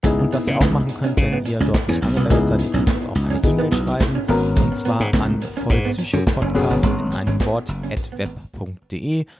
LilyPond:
<<
  \new Staff \with { instrumentName = "Grand piano" } { \time 4/4 \key cis \dorian \tempo 4 = 106 <b dis' e' gis'>1 | <b dis' e' gis'>2 <b dis' e' gis'>4. <b cis' fis' ais'>8~ | <b cis' fis' ais'>2.~ <b cis' fis' ais'>8 <b cis' fis' gis'>8~ | <b cis' fis' gis'>2.~ <b cis' fis' gis'>8 r8 | }
  \new Staff \with { instrumentName = "Clean electric guitar" } { \time 4/4 \key cis \dorian cis'16 r16 b16 r16 b16 r8 cis'16 r16 b16 r16 cis'16 r16 cis'16 r16 b16 | cis'16 r8 cis'16 b16 r8 cis'16 r16 b16 b16 r8 cis'16 b16 r16 | gis16 r16 b16 r16 b16 r8 cis'16 r16 b16 r16 cis'16 r16 cis'16 r16 b16 | gis16 r8 cis'16 b16 r8 cis'16 r16 b16 b16 r8 cis'16 b16 r16 | }
  \new Staff \with { instrumentName = "Slap bass" } { \clef bass \time 4/4 \key cis \dorian cis,8 r16 cis16 cis,8 r8 cis8 r16 cis,16 r16 e,16 b,,16 bis,,16 | cis,8. b,,16 r8 cis,8 r8 b,,8 r8 gis,,8~ | gis,,8 r16 gis,16 cis,8 r8 gis,8 r16 fis,16 r16 fis,,16 fis,,16 g,,16 | gis,,8. gis,,16 r8 fis,,8 r8 gis,,8 r8 g,,8 | }
  \new DrumStaff \with { instrumentName = "Drums" } \drummode { \time 4/4 <hh bd>8 hh16 hh16 <hc hh bd sn>16 hh16 hh16 hh16 <hh bd>8 hh16 hh16 <hc hh bd sn>16 hh16 hho16 hh16 | <hh bd>8 hh16 hh16 <hc hh bd sn>16 hh16 hh16 hh16 <hh bd>8 hh16 hh16 <hc hh bd sn>8 hho16 hh16 | <hh bd>8 hh16 hh16 <hc hh bd sn>8 hh16 hh16 <hh bd>8 hh16 hh16 <hc hh bd sn>8 hho16 hh16 | <hh bd>8 hh16 hh16 <hc hh bd sn>16 hh16 hh16 hh16 <hh bd>8 hh16 hh16 <hc hh bd sn>8 hho16 hh16 | }
>>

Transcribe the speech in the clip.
Und was ihr auch machen könnt, wenn ihr dort nicht angemeldet seid, ihr könnt uns auch eine E-Mail schreiben und zwar an vollpsychopodcast in einem Wort at web.de.